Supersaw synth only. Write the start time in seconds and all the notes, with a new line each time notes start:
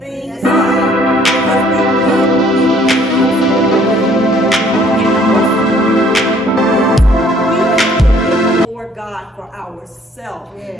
0.45 C4 E4 G4 B4 E5
0.76 C4 E4 G4 B4 E5
1.06 C4 E4 G4 B4 E5
1.47 C4 E4 G4 B4 E5
1.78 C4 E4 G4 B4 E5
2.08 C4 E4 G4 B4 E5
2.39 C4 E4 G4 B4 E5
2.69 C4 E4 G4 B4 E5
3.10 C4 E4 G4 B4 E5
3.41 C4 E4 G4 B4 E5
3.71 A3 E4 G4 C5 E5
4.02 A3 E4 G4 C5 E5
4.32 A3 E4 G4 C5 E5
4.73 A3 E4 G4 C5 E5
5.04 A3 E4 G4 C5 E5
5.34 A3 E4 G4 C5 E5
5.66 A3 E4 G4 C5 E5
5.96 A3 E4 G4 C5 E5
6.57 A3 E4 G4 C5 A5
6.98 A3 E4 F4 C5
7.29 A3 E4 F4 C5 E5
7.59 A3 E4 F4 C5 E5
8.00 A3 E4 F4 C5 E5
8.31 A3 E4 F4 C5 E5
8.61 A3 E4 F4 C5 E5